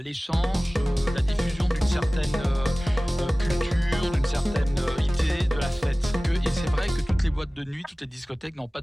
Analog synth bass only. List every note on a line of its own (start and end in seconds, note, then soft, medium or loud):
0.54 0.70 F1 loud
0.97 1.13 F1 medium
1.39 1.55 F1 medium
1.81 1.97 C2 loud
2.23 2.39 F1 medium
2.66 2.82 F1 medium
3.08 3.24 F1 loud
3.50 3.66 F1 loud
3.92 4.09 F1 loud
4.35 4.51 F1 medium
4.77 4.93 F1 medium
5.19 5.35 C2 loud
5.61 5.78 F1 medium
6.04 6.20 F1 medium
6.46 6.62 F1 loud
6.88 7.04 F1 loud
7.09 7.29 F1 loud